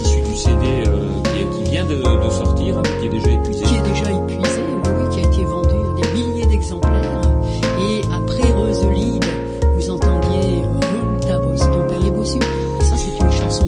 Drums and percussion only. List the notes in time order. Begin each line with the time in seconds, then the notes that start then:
0.05 kick, closed hi-hat
0.25 closed hi-hat
0.45 kick, closed hi-hat
0.65 snare
0.85 kick, closed hi-hat
1.25 snare, closed hi-hat
1.66 closed hi-hat
2.05 kick, closed hi-hat
2.45 kick, closed hi-hat
2.84 snare, closed hi-hat
3.25 kick, closed hi-hat
3.45 closed hi-hat
3.65 kick, closed hi-hat
3.85 snare
4.05 closed hi-hat
4.44 snare, closed hi-hat
4.85 closed hi-hat
5.24 kick, closed hi-hat
5.64 kick, closed hi-hat
6.03 snare, closed hi-hat
6.43 kick, closed hi-hat
6.63 closed hi-hat
6.83 kick, closed hi-hat
7.03 snare
7.23 kick, closed hi-hat
7.63 snare, closed hi-hat
8.03 closed hi-hat
8.43 kick, closed hi-hat
8.82 kick, closed hi-hat
9.02 closed hi-hat
9.22 snare, closed hi-hat
9.62 kick, closed hi-hat
9.82 closed hi-hat
10.02 kick, closed hi-hat
10.22 snare
10.42 closed hi-hat
10.82 snare, closed hi-hat
11.22 closed hi-hat
11.62 kick, closed hi-hat
12.01 kick, closed hi-hat
12.41 snare, closed hi-hat
12.81 kick, closed hi-hat
13.01 closed hi-hat
13.20 kick, closed hi-hat
13.41 snare
13.61 kick, closed hi-hat